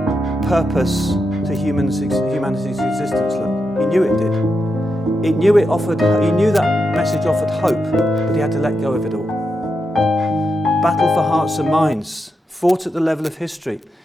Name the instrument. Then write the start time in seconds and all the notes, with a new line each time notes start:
grand piano
Already playing: B3 D#4
0.07 C#2
0.40 G#2
0.75 F3
1.09 G2
1.43 D3
1.76 G2
2.10 C3 G4 C5 D#5
2.45 G3
2.78 D#4 F5
3.11 C3 G4 C5 D#5
3.45 G3
3.76 D#4 C5
4.07 A2 E4 C5
4.43 E3
4.74 C4
5.06 A2
5.39 E3
5.69 C4
5.99 G#2 G#4 C5 D#5
6.33 D#3
6.62 C4 F5
6.94 D#4 D#5
7.26 C4 D#5
7.59 D#3 D#5
7.92 A2 B4 C5 E5
8.28 E3
8.61 A3
8.94 E4
9.29 C4 F#5
9.63 E3 E5
9.96 G#2 C5 D#5 G5
10.30 D#3
10.64 C4 G#5
10.98 G#4 C5 D#5 G5
11.32 D#4
11.64 D#3 D#5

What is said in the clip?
purpose to humans, humanity's existence. Look, he knew it did. It knew it offered, he knew that message offered hope, but he had to let go of it all. Battle for hearts and minds, fought at the level of history.